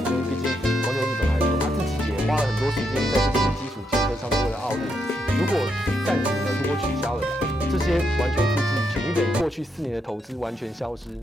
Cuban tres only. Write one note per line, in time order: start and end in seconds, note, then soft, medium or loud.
0.05 0.43 F4 medium
0.44 0.63 A4 medium
0.64 1.01 F5 medium
1.02 1.40 C5 medium
1.41 1.78 D4 medium
1.80 1.98 F#4 medium
1.99 2.18 A4 medium
2.18 2.56 D5 medium
2.57 2.95 A4 medium
2.96 3.15 D5 medium
3.15 3.28 D4 loud
3.15 3.28 G4 medium
3.15 3.28 B4 medium
3.34 3.47 D4 medium
3.34 3.47 G4 medium
3.34 3.47 B4 loud
3.92 4.05 D4 medium
3.92 4.05 G4 medium
3.92 4.05 B4 medium
4.31 4.44 D4 medium
4.31 4.44 G4 loud
4.31 4.44 B4 medium
4.89 5.27 A#4 medium
5.28 5.47 D#4 medium
5.48 5.67 G4 medium
5.67 6.05 D#5 medium
6.06 6.25 C5 medium
6.25 6.63 D4 medium
6.64 6.83 G4 medium
6.83 7.21 D4 medium
7.22 7.41 C5 medium
7.41 7.60 G4 medium
7.60 7.98 D5 medium
7.99 8.37 G#4 medium
8.38 8.57 D4 medium
8.57 8.76 F4 medium
8.77 9.14 D5 medium
9.15 9.34 B4 medium
9.34 9.41 D4 medium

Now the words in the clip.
因为毕竟光就日本来说，他自己也花了很多时间在这些基础建设上面，为了奥运。如果暂停了，如果取消了，这些完全付之一炬，你等于过去四年的投资完全消失。